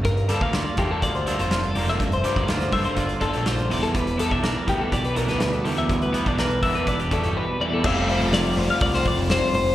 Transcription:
0.03 picked electric bass G1, clean electric guitar G2 A#4, kick, closed hi-hat
0.17 closed hi-hat
0.29 overdriven electric guitar D3 G3 A#3 D4, clean electric guitar G3 A4, closed hi-hat
0.41 picked electric bass D2, clean electric guitar A#3 F5, kick
0.53 clean electric guitar F4 D5, snare, closed hi-hat
0.77 picked electric bass E2, clean electric guitar D3 G4 C5, overdriven electric guitar D3 G3 A#3 D4, kick, closed hi-hat
0.91 clean electric guitar A4
1.02 picked electric bass D2, clean electric guitar F4 D5, kick, closed hi-hat
1.15 clean electric guitar C5, closed hi-hat
1.27 overdriven electric guitar D3 G3 A#3 D4, clean electric guitar A4 A#4, closed hi-hat
1.39 picked electric bass F1, clean electric guitar C5, closed hi-hat
1.51 clean electric guitar D3 F4, snare, closed hi-hat
1.64 clean electric guitar A4, closed hi-hat
1.75 picked electric bass F1, overdriven electric guitar D3 G3 A#3 D4, clean electric guitar A#3, open hi-hat
1.88 clean electric guitar E5, snare, closed hi-hat
2.00 picked electric bass F1, clean electric guitar G2, kick, closed hi-hat
2.12 clean electric guitar C5, closed hi-hat
2.24 overdriven electric guitar D3 G3 A#3 D4, clean electric guitar G3, closed hi-hat
2.36 picked electric bass D2, clean electric guitar A#3 D5, kick, closed hi-hat
2.48 clean electric guitar F4 C5, snare, closed hi-hat
2.60 snare, closed hi-hat
2.72 picked electric bass G2, overdriven electric guitar D3 G3 A#3 D4, clean electric guitar D3 C5 E5, kick, open hi-hat
2.84 clean electric guitar C5, closed hi-hat
2.97 picked electric bass G1, clean electric guitar F4 D5, kick, closed hi-hat
3.09 closed hi-hat
3.21 overdriven electric guitar D3 G3 A#3 D4, clean electric guitar A4, kick, closed hi-hat
3.33 picked electric bass A#1, closed hi-hat
3.46 clean electric guitar D3 F4 C5, snare, closed hi-hat
3.59 closed hi-hat
3.70 picked electric bass E1, clean electric guitar E2 D5, overdriven electric guitar E3 G3 B3 E4, open hi-hat
3.83 clean electric guitar A4, closed hi-hat
3.95 picked electric bass E1, clean electric guitar G3 B4, kick, closed hi-hat
4.07 closed hi-hat
4.18 overdriven electric guitar E3 G3 B3 E4, clean electric guitar B3 A4, closed hi-hat
4.31 picked electric bass B1, clean electric guitar D4 E5, kick
4.42 clean electric guitar E3 A#4 D5, snare, closed hi-hat
4.67 picked electric bass D2, overdriven electric guitar E3 G3 B3 E4, clean electric guitar B3 G4, kick, closed hi-hat
4.78 clean electric guitar D4 A4
4.92 picked electric bass B1, clean electric guitar G4 D5, kick, closed hi-hat
5.04 clean electric guitar B4, closed hi-hat
5.16 clean electric guitar B2 D4 A#4, overdriven electric guitar E3 G3 B3 E4, closed hi-hat
5.28 picked electric bass D2, clean electric guitar B4, snare, closed hi-hat
5.40 clean electric guitar G3, snare, closed hi-hat
5.53 clean electric guitar A4, closed hi-hat
5.64 picked electric bass D2, clean electric guitar E2, overdriven electric guitar E3 G3 B3 E4, open hi-hat
5.77 clean electric guitar E5, closed hi-hat
5.89 picked electric bass D2, clean electric guitar G3, kick, closed hi-hat
6.02 clean electric guitar B4, closed hi-hat
6.13 overdriven electric guitar E3 G3 B3 E4, clean electric guitar B3, closed hi-hat
6.26 picked electric bass B1, clean electric guitar D4 D5, kick, closed hi-hat
6.38 clean electric guitar E3 A#4 B4, snare, closed hi-hat
6.50 closed hi-hat
6.63 picked electric bass E2, overdriven electric guitar E3 G3 B3 E4, clean electric guitar D4 E5, kick, open hi-hat
6.75 clean electric guitar B4, closed hi-hat
6.87 picked electric bass E1, clean electric guitar E4 D5, kick, closed hi-hat
6.99 clean electric guitar G4, closed hi-hat
7.11 clean electric guitar B2 D4 A4, overdriven electric guitar E3 G3 B3 E4, kick, closed hi-hat
7.24 picked electric bass G1, closed hi-hat
7.36 clean electric guitar G3 B4
7.60 clean electric guitar E2 D5, overdriven electric guitar E3 G3 B3 E4
7.73 clean electric guitar A4
7.84 picked electric bass F1, overdriven electric guitar F2 C3 F3 A3 C4 F4, clean electric guitar E5, kick, crash
8.09 clean electric guitar C5, open hi-hat
8.20 picked electric bass F1, clean electric guitar A4
8.33 clean electric guitar D5, snare, open hi-hat
8.57 picked electric bass F1, clean electric guitar C5, open hi-hat
8.70 clean electric guitar F5
8.81 picked electric bass C2, clean electric guitar D5, kick, open hi-hat
8.94 clean electric guitar C5, snare
9.05 clean electric guitar D5, kick, open hi-hat
9.17 picked electric bass F1
9.30 clean electric guitar C5, snare, open hi-hat
9.54 picked electric bass F1, clean electric guitar C5, open hi-hat

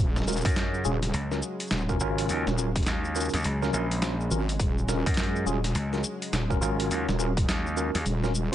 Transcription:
Already playing: analog synth pad C#3 F#3 G#3
0.00 wobble bass D#1
0.16 snare, shaker
0.22 snare
0.27 tine electric piano C#4 F4 F#4 A#4, snare, shaker
0.32 shaker
0.36 snare, shaker
0.41 shaker
0.45 slap bass F#2, kick, closed hi-hat, shaker
0.48 shaker
0.51 shaker
0.54 snare, closed hi-hat, shaker
0.56 shaker
0.74 shaker
0.85 wobble bass D#1, tine electric piano C#4 F4 F#4 G#4, shaker
1.03 snare, closed hi-hat, shaker
1.14 slap bass C#2, closed hi-hat, shaker
1.31 tine electric piano C#4 F4 F#4 A#4, snare, shaker
1.42 shaker
1.60 closed hi-hat, shaker
1.67 snare, closed hi-hat, shaker
1.71 wobble bass D#1, shaker
1.77 shaker
1.80 shaker
1.89 tine electric piano C#4 F4 F#4 A#4, kick, shaker
2.00 slap bass G#1, tine electric piano C#4 F4 F#4 A#4, shaker
2.18 closed hi-hat, shaker
2.29 slap bass D#2, closed hi-hat, shaker
2.47 wobble bass D#1, snare, shaker
2.58 tine electric piano C#4 F4 F#4 A#4, shaker
2.76 kick, closed hi-hat, shaker
2.83 snare, closed hi-hat
2.86 slap bass D#2, closed hi-hat, shaker
3.05 shaker
3.15 tine electric piano C#4 F4 F#4 A#4, shaker
3.20 shaker
3.25 shaker
3.29 shaker
3.34 slap bass D#2, snare, closed hi-hat, shaker
3.36 shaker
3.39 shaker
3.42 closed hi-hat, shaker
3.44 slap bass C#2, shaker
3.62 tine electric piano C#4 F4 F#4 A#4, snare, shaker
3.73 slap bass A#1, tine electric piano C#4 F4 F#4 A#4, shaker
3.91 closed hi-hat, shaker
4.02 tine electric piano C#4 F4 F#4 C5, snare, closed hi-hat, shaker
4.20 shaker
4.31 wobble bass G#1, tine electric piano C#4 F4 F#4 A#4, shaker
4.49 closed hi-hat, shaker
4.60 wobble bass D#1, kick, closed hi-hat, shaker
4.78 shaker
4.88 tine electric piano C#4 F4 F#4 A#4, snare, shaker
5.06 slap bass F#2, kick, closed hi-hat, shaker
5.14 snare, closed hi-hat
5.17 closed hi-hat, shaker
5.23 closed hi-hat
5.36 shaker
5.46 wobble bass D#1, tine electric piano C#4 F4 F#4 G#4, shaker
5.64 snare, closed hi-hat, shaker
5.75 slap bass C#2, closed hi-hat, shaker
5.93 tine electric piano C#4 F4 F#4 A#4, snare, shaker
5.96 snare
5.98 snare
6.01 snare, shaker
6.22 closed hi-hat, shaker
6.32 wobble bass D#1, snare, closed hi-hat, shaker
6.50 tine electric piano C#4 F4 F#4 A#4, kick, shaker
6.61 slap bass G#1, tine electric piano C#4 F4 F#4 A#4, shaker
6.80 closed hi-hat, shaker
6.91 slap bass D#2, closed hi-hat, shaker
7.08 wobble bass D#1, snare, shaker
7.19 tine electric piano C#4 F4 F#4 A#4, shaker
7.37 kick, closed hi-hat, shaker
7.48 slap bass D#2, snare, closed hi-hat, shaker
7.67 shaker
7.77 tine electric piano C#4 F4 F#4 A#4, shaker
7.95 slap bass D#2, snare, closed hi-hat, shaker
8.06 wobble bass D#1, closed hi-hat, shaker
8.23 tine electric piano C#4 F4 F#4 A#4, snare, shaker
8.35 shaker

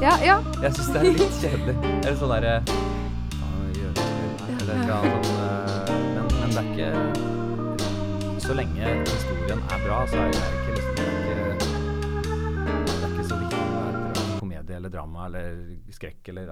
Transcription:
Already playing: tonewheel organ D#4
0.10 tonewheel organ C2, snare, hi-hat pedal, ride
0.45 tonewheel organ D#4
0.53 tonewheel organ E4, ride
0.75 tonewheel organ A#1, ride
0.79 tonewheel organ F4
1.17 tonewheel organ D4, snare, ride
1.39 tonewheel organ D2, hi-hat pedal
1.83 hollow-body jazz guitar G#3 D4 G4
2.03 tonewheel organ C2, ride
2.67 tonewheel organ A#1, hollow-body jazz guitar G#3 D4 G4, snare, hi-hat pedal, ride
3.31 tonewheel organ D2, ride
3.74 ride
3.95 tonewheel organ A2, hollow-body jazz guitar D3 C4 F4 A4, snare, hi-hat pedal, ride
4.38 tonewheel organ A2, ride
4.59 tonewheel organ G2, ride
5.02 hollow-body jazz guitar G3 B3 F4 G#4
5.23 tonewheel organ G#2, snare, hi-hat pedal, ride
5.66 snare
5.87 tonewheel organ C3, hollow-body jazz guitar G3 A#3 D#4, ride
6.21 tonewheel organ D4
6.30 tonewheel organ D#4, kick, crash
6.50 tonewheel organ A2, hi-hat pedal
6.94 hollow-body jazz guitar G3 D#4, tonewheel organ F4
7.14 tonewheel organ A#2, ride
7.59 tonewheel organ D#4
7.78 tonewheel organ G2, snare, hi-hat pedal, ride
8.21 ride
8.42 tonewheel organ D#2 G4, ride
8.85 hollow-body jazz guitar G3 A#3 D#4, tonewheel organ C5
9.06 tonewheel organ C2, snare, hi-hat pedal, ride
9.48 tonewheel organ A#4, ride
9.69 tonewheel organ A#1 C#5, ride
10.12 hollow-body jazz guitar G3 A#3 D#4
10.33 tonewheel organ C2, snare, hi-hat pedal, ride
10.76 tonewheel organ C5, ride
10.96 tonewheel organ F2, hollow-body jazz guitar D#3 A3 D4, ride
11.60 tonewheel organ D2 G#4, snare, hi-hat pedal, ride
12.02 ride
12.24 tonewheel organ D#2 A4, ride
12.57 tonewheel organ G4
12.66 hollow-body jazz guitar D#3 A3 D4, tonewheel organ G#4
12.87 tonewheel organ F2, snare, hi-hat pedal, ride
13.29 tonewheel organ F4, ride
13.51 tonewheel organ A#2, hollow-body jazz guitar G#3 D4 G4, ride
13.94 tonewheel organ F4
14.14 tonewheel organ G2 E4, snare, hi-hat pedal, ride

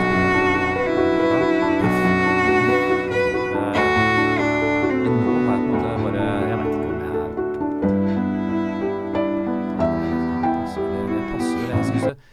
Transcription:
Already playing: felt piano B1, analog synth pad D4 F#4 B4, cello F#4
0.13 felt piano F#2
0.34 felt piano D4
0.55 felt piano F#4
0.76 felt piano B4
0.86 cello E4
0.97 felt piano F#4
1.20 felt piano B4
1.41 felt piano F#4
1.62 felt piano D4
1.81 felt piano B1, cello F#4
2.04 felt piano F#2
2.26 felt piano D4
2.47 felt piano F#4
2.69 felt piano B4
2.90 felt piano F#4
3.10 cello B4, felt piano B4
3.34 felt piano F#4
3.54 felt piano D4
3.74 felt piano D2, analog synth pad D4 F#4 A4, cello F#4
3.96 felt piano A2
4.17 felt piano D4
4.39 cello D4, felt piano F#4
4.61 felt piano A4
4.83 felt piano F#4
4.90 cello C4
5.06 cello B3, felt piano A4
5.27 felt piano F#4
5.50 felt piano D4
5.73 felt piano D2, cello A3
5.96 felt piano A2
6.19 felt piano D4
6.41 felt piano F#4
6.65 felt piano A4
6.89 felt piano F#4
7.14 felt piano A4
7.37 felt piano F#4
7.61 felt piano D4
7.82 felt piano G2 B4, analog synth pad G3 D4 E4, cello E4
8.17 felt piano B3
8.49 felt piano E4
8.81 felt piano G4
9.13 cello D4, felt piano E4 D5
9.46 felt piano B3, cello E4
9.79 felt piano E2 E5, analog synth pad B3, cello G4
10.11 felt piano B3
10.43 felt piano E4 G5, cello E4
10.76 felt piano G4
11.08 felt piano E4, cello F#4
11.40 felt piano B3, cello G4
11.72 felt piano A1, analog synth pad C4 C5, cello F#4
12.03 felt piano C4 C5, cello E4

